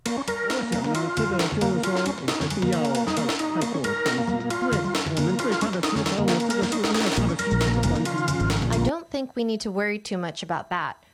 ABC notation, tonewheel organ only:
X:1
M:4/4
L:1/16
Q:"Swing 16ths" 1/4=135
K:Bbm
V:1 name="Tonewheel organ"
B, D B3 B,2 B, F4 z2 B, B, | F2 D z E D z B,4 E B, z E2 | B, D B3 B,2 B, F4 z2 B, B, | F2 D z E D z B,3 B B, E E A z |
B, D B3 B,2 B, F4 z2 B, B, |]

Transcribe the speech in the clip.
我想呢，这个就是说也不必要太太过担心，因为我们对它的粗糙呢，这个是因为它的需求的关系。I don't think we need to worry too much about that.